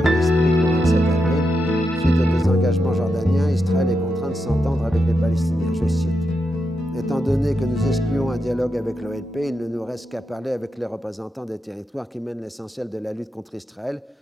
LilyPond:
<<
  \new Staff \with { instrumentName = "Grand piano" } { \time 6/8 \key a \major \tempo 4. = 46 a'''2 r4 | r2. | r2. | r2. | }
  \new Staff \with { instrumentName = "Tonewheel organ" } { \time 6/8 \key a \major <b' a'' e'''>2. | r2. | r2. | r2. | }
  \new Staff \with { instrumentName = "Clean electric guitar" } { \time 6/8 \key a \major <e b e' a'>8 <e b e' a'>16 <b e' a'>8 <b e' a'>16 <e b e' a'>8 <e b e' a'>16 <b e' a'>8 <b e' a'>16 | r2. | r2. | r2. | }
  \new Staff \with { instrumentName = "French horn section" } { \time 6/8 \key a \major fis'4 e'4 r8 b8 | r2. | r2. | r2. | }
  \new Staff \with { instrumentName = "Nylon-string guitar" } { \time 6/8 \key a \major e8 b8 a8 b8 a8 b8 | fis,16 e16 a16 e16 a16 e16 fis,16 e16 a16 e16 a16 e16 | e16 a16 b16 a16 b16 a16 e16 a16 b16 a16 b16 a16 | <a b e' a' cis''>2. | }
  \new Staff \with { instrumentName = "Fingered electric bass" } { \clef bass \time 6/8 \key a \major e,4 e,4. e,8 | fis,4 fis,4. d,8 | e,4 e,4. gis,,8 | a,,2. | }
>>